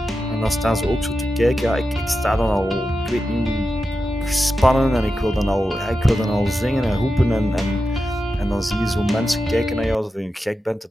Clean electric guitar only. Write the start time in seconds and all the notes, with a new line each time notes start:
0.08 D4
0.45 D4
0.83 D4
1.59 D4
1.96 F4
2.71 F4
3.09 D4
3.46 D4
3.83 D4
4.58 D4
4.96 F4
5.71 F4
6.09 D4
6.46 D4
6.84 D4
7.58 D4
7.96 F4
8.71 F4
9.09 D4
9.46 D4
9.84 D4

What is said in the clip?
En dan staan ze ook zo te kijken. Ja, ik, ik sta dan al, ik weet niet hoe gespannen en ik wil dan al, ja, ik wil dan al zingen en roepen en, en en dan zie je zo mensen kijken naar jou alsof je gek bent.